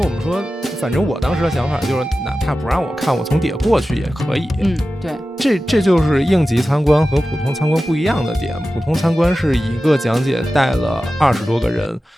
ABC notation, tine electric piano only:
X:1
M:4/4
L:1/8
Q:1/4=101
K:Gm
V:1 name="Tine electric piano"
[B,FA] [B,FA]4 z3 | [C^FA] [CFA]4 z ^f2 | [B,FA] [B,FA]4 z3 | [B,FA] [B,FA]4 z3 |
[B,FA] [B,FA]4 z3 |]